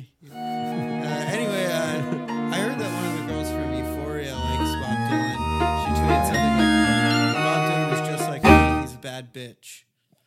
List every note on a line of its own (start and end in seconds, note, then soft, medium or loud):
0.33 2.24 D#3 soft
0.33 1.28 A#3 soft
0.33 1.34 F#4 soft
0.33 0.74 F#5 medium
0.72 1.09 G#5 medium
1.08 1.35 A#5 medium
1.32 2.26 B3 soft
1.32 2.28 F4 soft
1.32 2.05 D#5 medium
2.28 2.80 D3 medium
2.28 2.53 A#3 soft
2.28 2.75 F4 soft
2.28 2.36 A#5 medium
2.51 2.79 B3 soft
2.51 3.05 G#5 medium
2.77 3.31 A#2 soft
2.77 3.32 D4 soft
2.77 3.30 F4 soft
3.04 3.30 F5 medium
3.29 4.14 D#2 soft
3.29 4.14 D#4 soft
3.29 4.12 F#4 soft
3.29 4.08 D#5 soft
4.34 4.77 D#2 medium
4.34 4.82 A#5 medium
4.34 4.75 F#6 medium
4.59 4.72 D#4 medium
4.74 5.13 G#6 medium
4.86 5.27 A#2 medium
4.86 5.35 G#5 medium
5.11 5.22 D#4 medium
5.11 5.36 A#6 medium
5.36 5.77 D#2 medium
5.36 5.86 A#5 medium
5.36 6.08 D#6 medium
5.60 5.72 F4 medium
5.85 6.25 D#2 medium
5.85 6.34 G#5 medium
6.09 6.20 F4 medium
6.33 6.86 D2 medium
6.33 6.60 F4 medium
6.33 7.34 F5 loud
6.33 6.42 A#6 loud
6.59 6.85 D#4 medium
6.59 7.12 G#6 loud
6.84 7.37 A#2 medium
6.84 7.36 D4 medium
7.10 7.37 F6 loud
7.35 8.23 D#3 medium
7.35 7.84 F#4 medium
7.35 8.16 F#5 medium
7.35 8.18 D#6 loud
7.91 7.99 F#4 medium
8.19 8.27 F4 medium
8.44 8.73 D#2 loud
8.44 8.74 D#4 medium
8.44 8.74 G4 medium
8.44 8.74 D#6 loud